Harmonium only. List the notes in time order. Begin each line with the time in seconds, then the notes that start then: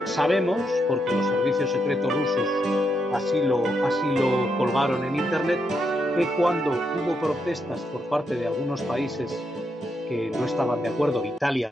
Already playing: E3 B3 A4 C#5
1.08 D3 G4 B4
4.15 F3 A3 C5
5.69 D3 F#4 D5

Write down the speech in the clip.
sabemos, porque los servicios secretos rusos así lo, así lo colgaron en Internet, que cuando hubo protestas por parte de algunos países que no estaban de acuerdo, Italia,